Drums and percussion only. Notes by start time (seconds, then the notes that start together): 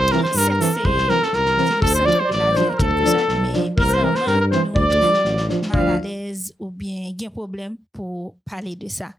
0.12 snare
0.25 snare
0.37 snare
0.61 snare
0.85 kick
0.98 snare
1.09 snare
1.23 snare
1.33 snare
1.46 snare
1.58 snare
1.70 snare
1.82 kick
2.07 snare
2.31 snare
2.56 snare
2.79 kick
3.05 snare
3.17 snare
3.29 snare
3.53 snare
3.78 kick
4.15 snare
4.27 snare
4.52 snare
4.76 kick
4.89 snare
5.01 snare
5.14 snare
5.25 snare
5.37 snare
5.50 snare
5.62 snare
5.74 kick